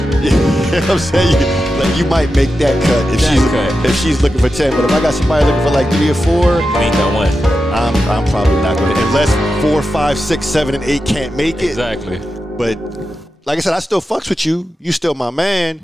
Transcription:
Already playing: C#2 C#3 G#3 A#3 C#4 D#4 G#4 A#4 C#5 F#5
0.12 G#5, kick, ride, tambourine
0.30 D#2 C#3 D#3 G3 A#3 C#4 D#4 F#4 A#4 C#5 G5, kick, ride, tambourine
0.38 G4
0.63 E2, ride, tambourine
0.82 F1, snare, clap, tambourine
0.98 high tom
1.13 A#3 C#4 D#4 G4 C#5, mid tom, tambourine
1.24 floor tom
1.32 F#1 E3 F#3 A#3 C#4 E4 F#4 C#5, kick, crash, tambourine
1.64 G#1, ride, tambourine
1.75 snare
1.84 C#2, snare, clap, ride, tambourine
2.15 kick, clap, ride, tambourine
2.34 A#1, kick, ride, tambourine
2.67 A#3 C#4 E4 F#4 C#5, ride, tambourine
2.85 B1, snare, clap, ride, tambourine
3.18 A#1, kick, snare, ride, tambourine
3.36 G#1 G#2 D#3 G#3 C4 D#4 F#4 G#4 D#5, kick, ride, tambourine
3.69 A#1, ride, tambourine
3.79 snare
3.88 C2, snare, clap, ride, tambourine
4.20 kick, ride, tambourine
4.38 G#1, kick, ride, tambourine
4.71 A#3 D#4 F#4 G#4 D#5, ride, tambourine
4.76 C4
4.89 G#1, snare, clap, ride, tambourine
5.22 A1, kick, snare, ride, tambourine
5.40 A#1 A#2 F3 A#3 D4 F4 G#4 C5, kick, ride, tambourine
5.49 D5
5.72 D2, ride, tambourine
5.92 F2, snare, clap, ride, tambourine
6.23 kick, clap, ride, tambourine
6.42 D2 C4 G#4, kick, ride, tambourine
6.60 C5
6.74 C2 A#3 D4 F4 G#4 A#4 D5, ride, tambourine
6.86 C4 G#4
6.93 C#2 G#3 F4, snare, clap, ride, tambourine
7.10 F3 D4
7.25 D2, kick, snare, ride, tambourine
7.43 D#2 D#3 A#3 C#4 D#4 G#4 B4, kick, ride, tambourine
7.51 C#5
7.76 C#2, ride, tambourine
7.85 snare
7.94 A#1 G#5, kick, snare, clap, ride, tambourine
8.11 A#4 F#5
8.26 kick, ride, tambourine
8.35 F#4 D#5
8.44 D#2 D#3 G3 A#3 C#4 D#4 G4 C#5, kick, ride, tambourine
8.76 A#3 C#4 D#4 G4 C#5, ride, tambourine
8.86 C#5
8.95 F#1, snare, clap, tambourine
9.12 C#4 A#4
9.25 G#1 D#3 F#3 G#3 C4 D#4 F#4 G4, kick, clap, crash
9.29 A#3 F#4 C5
9.38 G3 D#4

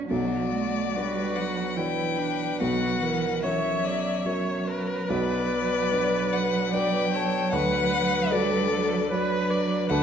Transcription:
Already playing: D4 F#4 B4
0.09 B1 B2 F#3 F#4 D5
0.52 A3
0.94 F#3 G3 D4 F#4 B4
1.35 F#3 F#5
1.77 E3 F#3 D4 E4 B4 G5
2.19 D4
2.59 B1 B2 F#3 F#4 F#5
3.02 E3 A#4
3.42 E3 F#3 C#4 A#4 C#5 E5
3.83 F#3 D5
4.26 F#3 C#4 A#4 C#5
4.67 A#4 B4
5.08 B1 B2 F#3 B4 D5
5.92 F#3 D4 B4
6.32 F#5
6.73 F#3 D4 B4 D5 G5
7.13 A4 C#5
7.51 D2 D3 B4 F#5
8.31 F#3 G3 D4 A4 B4 D5
8.71 F#3
9.11 F#3 D4 B4
9.51 D5
9.89 D2 D3 A4 B4 F#5

